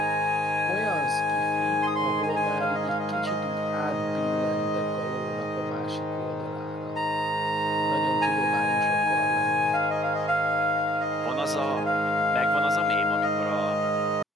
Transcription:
0.00 9.03 G#2 medium
0.00 9.02 D#3 medium
0.00 1.86 G#5 medium
1.82 1.88 C6 medium
1.87 1.94 D#6 medium
1.95 2.22 C6 medium
2.23 2.29 G#5 medium
2.29 2.35 A#5 medium
2.36 2.58 G#5 medium
2.61 2.75 F5 medium
2.75 2.88 D#5 medium
2.88 2.98 F5 medium
2.99 3.10 D#5 medium
3.12 3.24 F5 medium
3.26 5.69 D#5 medium
6.96 8.25 A#5 medium
8.22 9.77 G#5 loud
9.03 14.23 G#2 medium
9.03 14.23 D#3 medium
9.73 9.89 F5 medium
9.90 10.02 D#5 medium
10.03 10.13 F5 medium
10.15 10.26 D#5 medium
10.28 11.03 F5 medium
11.01 11.79 D#5 medium
11.76 11.83 G#5 medium
11.86 13.25 F5 medium
13.23 14.23 D#5 medium

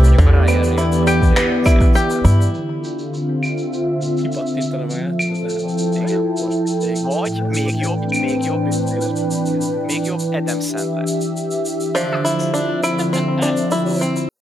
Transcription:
0.00 0.12 C2 loud
0.00 0.17 D3 medium
0.00 0.19 A3 medium
0.00 0.24 C4 medium
0.00 0.78 E4 medium
0.00 0.99 G4 medium
0.00 3.46 G4 medium
0.00 1.13 B4 medium
0.00 0.19 C5 medium
0.00 3.48 D5 medium
0.04 shaker soft
0.18 1.30 E2 loud
0.18 2.54 D3 medium
0.18 2.54 E3 medium
0.18 kick loud
0.18 shaker medium
0.29 2.54 B3 medium
0.48 1.35 B3 medium
0.48 claves medium
0.48 shaker medium
0.64 shaker medium
0.78 1.66 E4 medium
0.78 shaker medium
0.92 shaker soft
1.07 1.94 G4 medium
1.07 claves medium
1.07 shaker medium
1.22 kick medium
1.22 shaker soft
1.36 2.60 B3 medium
1.36 finger snap medium
1.36 shaker medium
1.66 2.25 E4 medium
1.66 kick loud
1.66 claves medium
1.66 shaker medium
1.80 kick medium
1.80 shaker soft
1.95 2.60 G4 medium
1.95 shaker medium
2.10 shaker soft
2.25 2.46 G2 medium
2.25 3.10 E4 medium
2.25 shaker medium
2.41 shaker soft
2.54 4.89 D3 medium
2.54 shaker soft
2.72 4.90 F4 medium
2.84 shaker medium
2.99 5.84 C4 medium
2.99 shaker soft
3.14 shaker soft
3.37 5.83 E5 medium
3.43 claves soft
3.43 shaker medium
3.58 shaker soft
3.73 shaker soft
4.02 shaker medium
4.17 shaker soft
4.32 shaker soft
4.46 shaker soft
4.61 shaker medium
4.88 7.24 F3 medium
4.88 shaker medium
5.07 8.18 A4 medium
5.19 claves soft
5.19 shaker medium
5.35 shaker soft
5.48 10.54 G5 medium
5.48 shaker medium
5.59 8.18 E4 medium
5.59 shaker soft
5.68 shaker soft
5.78 shaker medium
5.92 shaker soft
6.08 shaker medium
6.37 shaker medium
6.51 shaker soft
6.67 shaker medium
6.81 shaker soft
6.96 shaker medium
7.11 shaker soft
7.25 9.60 A2 medium
7.25 shaker medium
7.38 11.95 E3 medium
7.54 shaker medium
7.61 12.90 D4 medium
7.68 shaker soft
7.74 10.54 B4 medium
7.84 shaker medium
7.99 9.61 C4 medium
8.12 claves soft
8.12 shaker medium
8.16 claves soft
8.20 claves soft
8.24 claves soft
8.28 claves soft
8.28 shaker soft
8.31 claves soft
8.38 claves soft
8.42 shaker soft
8.72 shaker medium
8.87 shaker soft
9.01 shaker soft
9.16 shaker soft
9.31 shaker medium
9.46 shaker soft
9.61 shaker medium
9.90 shaker medium
10.04 shaker medium
10.19 shaker soft
10.48 shaker medium
10.62 12.89 G4 medium
10.62 14.29 E5 medium
10.62 shaker soft
10.78 shaker medium
11.07 shaker medium
11.21 shaker soft
11.37 shaker soft
11.51 shaker soft
11.65 shaker medium
11.80 shaker soft
11.95 14.29 D3 medium
11.95 14.29 F3 medium
11.95 12.52 D4 medium
11.95 shaker soft
12.22 14.29 F3 medium
12.22 12.84 E4 soft
12.22 shaker medium
12.40 shaker soft
12.54 12.83 D4 medium
12.54 shaker medium
12.58 14.29 C4 medium
12.84 13.71 E4 medium
12.84 claves soft
12.84 shaker medium
12.99 shaker soft
13.13 14.01 C4 medium
13.13 shaker medium
13.42 14.29 D4 medium
13.42 shaker medium
13.57 shaker soft
13.71 14.29 E4 soft
13.71 shaker medium
13.86 shaker soft
13.89 shaker soft
13.91 shaker soft
13.94 shaker soft
13.96 shaker soft
13.98 14.29 C4 medium
13.98 shaker soft
14.02 shaker medium
14.16 shaker soft

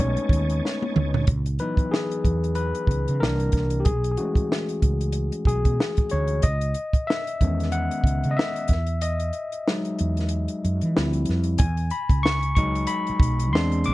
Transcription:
0.00 0.16 B1 loud
0.00 1.24 G#3 soft
0.00 1.24 A3 soft
0.00 1.25 B3 medium
0.00 1.24 C#4 medium
0.00 1.24 D#4 soft
0.00 0.91 C#5 medium
0.00 1.26 C#5 medium
0.00 1.26 D#5 medium
0.00 1.26 G#5 medium
0.00 1.26 A5 medium
0.17 muted fretless electric bass stroke medium
0.17 closed hi-hat soft
0.29 0.60 D#2 medium
0.29 kick medium
0.29 closed hi-hat medium
0.50 closed hi-hat soft
0.65 snare medium
0.82 high tom medium
0.96 1.25 D2 medium
0.96 mid tom medium
1.14 floor tom medium
1.27 1.58 C#2 loud
1.27 kick loud
1.27 closed hi-hat medium
1.46 closed hi-hat soft
1.59 2.53 E3 soft
1.59 2.53 F#3 soft
1.59 2.53 B3 soft
1.59 2.53 D#4 soft
1.59 1.74 B4 medium
1.59 closed hi-hat medium
1.77 kick medium
1.77 closed hi-hat soft
1.91 2.58 G#4 medium
1.91 snare loud
2.11 closed hi-hat soft
2.25 2.72 E2 medium
2.25 kick medium
2.25 closed hi-hat medium
2.44 closed hi-hat soft
2.55 3.22 B4 medium
2.55 closed hi-hat medium
2.75 closed hi-hat soft
2.87 3.06 C#2 medium
2.87 kick medium
2.87 closed hi-hat soft
3.08 3.24 C#3 medium
3.08 closed hi-hat soft
3.20 3.51 C2 medium
3.20 3.83 E3 soft
3.20 3.83 A#3 soft
3.20 3.83 D4 medium
3.20 3.81 A#4 medium
3.20 snare loud
3.40 closed hi-hat soft
3.52 3.83 C2 medium
3.52 kick medium
3.52 snare soft
3.52 closed hi-hat medium
3.70 closed hi-hat soft
3.80 3.86 G4 medium
3.85 4.16 B1 loud
3.85 4.10 G#4 medium
3.85 kick loud
3.85 closed hi-hat medium
4.04 closed hi-hat medium
4.11 4.18 G#4 medium
4.17 5.11 E3 medium
4.17 5.11 G#3 soft
4.17 5.11 A3 soft
4.17 5.12 C#4 soft
4.17 4.78 F#4 medium
4.17 closed hi-hat medium
4.35 kick medium
4.35 closed hi-hat soft
4.52 snare medium
4.69 closed hi-hat soft
4.82 5.30 C#2 medium
4.82 kick medium
4.82 closed hi-hat medium
5.01 closed hi-hat soft
5.12 closed hi-hat medium
5.32 closed hi-hat soft
5.45 5.63 B1 medium
5.45 6.13 G#4 medium
5.45 kick medium
5.45 closed hi-hat soft
5.65 5.78 B2 medium
5.65 kick medium
5.65 closed hi-hat soft
5.80 snare loud
5.97 kick medium
5.97 closed hi-hat soft
6.09 6.42 D2 medium
6.09 6.45 C#5 medium
6.09 closed hi-hat medium
6.28 closed hi-hat soft
6.42 6.74 C#2 loud
6.42 7.04 D#5 medium
6.42 kick loud
6.42 closed hi-hat medium
6.61 closed hi-hat soft
6.74 closed hi-hat medium
6.93 kick medium
6.93 closed hi-hat soft
7.07 7.74 E5 loud
7.07 snare loud
7.27 closed hi-hat soft
7.41 7.88 E2 medium
7.41 8.66 D#3 soft
7.41 8.66 G#3 soft
7.41 8.66 B3 medium
7.41 8.66 C#4 medium
7.41 kick medium
7.41 closed hi-hat medium
7.60 snare soft
7.60 closed hi-hat soft
7.72 8.33 F#5 medium
7.72 closed hi-hat medium
7.91 closed hi-hat soft
8.04 8.22 C#2 medium
8.04 kick medium
8.04 closed hi-hat soft
8.24 8.37 C#3 medium
8.24 closed hi-hat soft
8.31 8.37 D#5 medium
8.37 9.03 E5 medium
8.37 snare loud
8.56 closed hi-hat soft
8.68 9.30 E2 medium
8.68 kick medium
8.68 snare soft
8.68 closed hi-hat medium
8.87 closed hi-hat soft
9.01 10.91 D#5 medium
9.01 closed hi-hat medium
9.20 closed hi-hat soft
9.33 closed hi-hat soft
9.52 closed hi-hat soft
9.68 10.12 F#3 medium
9.68 10.12 G#3 medium
9.68 10.12 D#4 medium
9.68 snare loud
9.85 closed hi-hat soft
9.99 10.46 E2 medium
9.99 closed hi-hat medium
10.17 snare soft
10.17 closed hi-hat soft
10.29 closed hi-hat medium
10.48 closed hi-hat medium
10.65 10.81 F#2 medium
10.65 closed hi-hat medium
10.81 10.95 E3 medium
10.81 closed hi-hat soft
10.96 11.26 D2 medium
10.96 11.57 F3 medium
10.96 11.57 G3 soft
10.96 11.57 C4 soft
10.96 11.57 E4 medium
10.96 snare loud
11.13 closed hi-hat soft
11.25 11.58 F2 medium
11.25 snare soft
11.25 closed hi-hat medium
11.44 closed hi-hat soft
11.58 11.90 E2 loud
11.58 11.92 G#5 medium
11.58 kick loud
11.58 closed hi-hat loud
11.77 closed hi-hat soft
11.90 12.25 B5 medium
11.90 closed hi-hat medium
12.09 12.85 C#2 medium
12.09 kick medium
12.09 closed hi-hat soft
12.23 12.54 C#6 loud
12.23 snare loud
12.43 closed hi-hat soft
12.55 13.49 F#3 medium
12.55 13.50 G#3 soft
12.55 13.50 D#4 medium
12.55 12.70 C#6 medium
12.55 kick medium
12.55 closed hi-hat medium
12.75 closed hi-hat soft
12.87 13.54 B5 medium
12.87 closed hi-hat medium
13.07 muted fretless electric bass stroke medium
13.07 closed hi-hat soft
13.20 13.55 B1 medium
13.20 kick loud
13.20 closed hi-hat medium
13.40 closed hi-hat soft
13.53 13.84 E2 loud
13.53 13.93 G#3 medium
13.53 13.93 C4 medium
13.53 13.93 D4 medium
13.53 13.86 C6 medium
13.53 snare loud
13.72 closed hi-hat soft
13.84 13.93 A#1 loud
13.84 13.93 D6 loud
13.84 closed hi-hat medium

